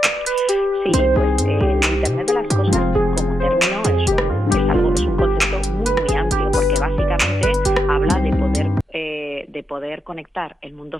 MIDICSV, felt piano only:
0, 0, Header, 1, 2, 480
1, 0, Start_track
1, 0, Tempo, 447761
1, 1003, Time_signature, 4, 2, 24, 8
1, 9440, End_track
2, 0, Start_track
2, 0, Title_t, "Felt piano"
2, 0, Program_c, 0, 0
2, 944, Note_on_c, 0, 51, 62
2, 1002, Note_on_c, 0, 60, 61
2, 1031, Note_on_c, 0, 63, 59
2, 1060, Note_on_c, 0, 72, 76
2, 1193, Control_c, 0, 64, 127
2, 2855, Note_off_c, 0, 51, 0
2, 2864, Note_on_c, 0, 53, 67
2, 2884, Note_off_c, 0, 60, 0
2, 2893, Note_on_c, 0, 56, 59
2, 2899, Note_off_c, 0, 63, 0
2, 2914, Note_off_c, 0, 72, 0
2, 2922, Note_on_c, 0, 60, 66
2, 2938, Control_c, 0, 64, 0
2, 2951, Note_on_c, 0, 68, 64
2, 2979, Note_on_c, 0, 72, 70
2, 3109, Control_c, 0, 64, 127
2, 4775, Note_off_c, 0, 53, 0
2, 4782, Note_on_c, 0, 50, 67
2, 4789, Note_off_c, 0, 56, 0
2, 4804, Note_off_c, 0, 60, 0
2, 4811, Note_on_c, 0, 55, 62
2, 4819, Note_off_c, 0, 68, 0
2, 4833, Note_off_c, 0, 72, 0
2, 4840, Note_on_c, 0, 59, 59
2, 4858, Control_c, 0, 64, 0
2, 4869, Note_on_c, 0, 67, 57
2, 4898, Note_on_c, 0, 71, 77
2, 5057, Control_c, 0, 64, 127
2, 8610, Note_off_c, 0, 50, 0
2, 8623, Note_on_c, 0, 51, 63
2, 8624, Note_off_c, 0, 55, 0
2, 8639, Note_off_c, 0, 59, 0
2, 8652, Note_on_c, 0, 55, 61
2, 8653, Note_off_c, 0, 67, 0
2, 8668, Note_off_c, 0, 71, 0
2, 8681, Note_on_c, 0, 60, 61
2, 8696, Control_c, 0, 64, 0
2, 8710, Note_on_c, 0, 67, 57
2, 8739, Note_on_c, 0, 72, 72
2, 8872, Control_c, 0, 64, 127
2, 9440, Note_off_c, 0, 51, 0
2, 9440, Note_off_c, 0, 55, 0
2, 9440, Note_off_c, 0, 60, 0
2, 9440, Note_off_c, 0, 67, 0
2, 9440, Note_off_c, 0, 72, 0
2, 9440, End_track
0, 0, End_of_file